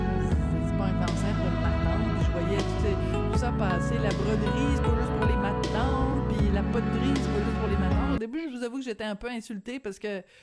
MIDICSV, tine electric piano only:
0, 0, Header, 1, 2, 480
1, 0, Start_track
1, 0, Key_signature, 3, "minor"
1, 0, Tempo, 759494
1, 198, Time_signature, 4, 2, 24, 8
1, 5168, End_track
2, 0, Start_track
2, 0, Title_t, "Tine electric piano"
2, 0, Program_c, 0, 4
2, 0, Control_c, 0, 64, 127
2, 0, Note_on_c, 0, 54, 44
2, 0, Note_on_c, 0, 56, 42
2, 0, Note_on_c, 0, 57, 49
2, 0, Note_on_c, 0, 66, 72
2, 0, Note_on_c, 0, 68, 53
2, 0, Note_on_c, 0, 69, 90
2, 0, Note_on_c, 0, 71, 85
2, 178, Note_off_c, 0, 68, 0
2, 194, Note_on_c, 0, 52, 53
2, 198, Note_off_c, 0, 56, 0
2, 198, Note_on_c, 0, 56, 51
2, 202, Note_on_c, 0, 59, 60
2, 206, Control_c, 0, 64, 0
2, 207, Note_off_c, 0, 66, 0
2, 209, Note_off_c, 0, 54, 0
2, 210, Note_off_c, 0, 69, 0
2, 210, Note_off_c, 0, 71, 0
2, 212, Note_off_c, 0, 57, 0
2, 302, Control_c, 0, 64, 127
2, 1631, Note_on_c, 0, 66, 78
2, 1984, Note_on_c, 0, 68, 81
2, 2005, Note_off_c, 0, 66, 0
2, 2091, Note_off_c, 0, 52, 0
2, 2093, Note_off_c, 0, 56, 0
2, 2095, Note_off_c, 0, 59, 0
2, 2102, Note_off_c, 0, 68, 0
2, 2107, Note_on_c, 0, 69, 99
2, 2117, Note_on_c, 0, 50, 55
2, 2120, Note_on_c, 0, 57, 50
2, 2124, Note_on_c, 0, 61, 64
2, 2125, Control_c, 0, 64, 0
2, 2231, Control_c, 0, 64, 127
2, 2340, Note_on_c, 0, 73, 104
2, 2360, Note_off_c, 0, 69, 0
2, 2437, Note_off_c, 0, 50, 0
2, 2439, Note_off_c, 0, 57, 0
2, 2440, Note_off_c, 0, 61, 0
2, 2821, Note_on_c, 0, 71, 89
2, 2844, Note_off_c, 0, 73, 0
2, 3061, Note_on_c, 0, 69, 94
2, 3077, Note_off_c, 0, 71, 0
2, 3173, Note_off_c, 0, 69, 0
2, 3300, Note_on_c, 0, 71, 85
2, 3764, Note_off_c, 0, 71, 0
2, 4029, Note_on_c, 0, 54, 57
2, 4036, Note_on_c, 0, 57, 50
2, 4038, Note_on_c, 0, 61, 58
2, 4047, Control_c, 0, 64, 0
2, 4143, Control_c, 0, 64, 127
2, 4728, Note_off_c, 0, 54, 0
2, 4732, Note_off_c, 0, 57, 0
2, 4733, Note_off_c, 0, 61, 0
2, 4996, Note_on_c, 0, 53, 53
2, 5002, Note_on_c, 0, 56, 49
2, 5002, Note_on_c, 0, 61, 62
2, 5005, Control_c, 0, 64, 0
2, 5119, Control_c, 0, 64, 127
2, 5168, Note_off_c, 0, 53, 0
2, 5168, Note_off_c, 0, 56, 0
2, 5168, Note_off_c, 0, 61, 0
2, 5168, End_track
0, 0, End_of_file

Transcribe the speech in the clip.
c'est pas un cancer de ma tante, puis je voyais tout, ça passer. La broderie, c'est pas juste pour les matantes, puis la poterie, c'est pas juste pour les matantes. Au début, je vous avoue que j'étais un peu insultée parce que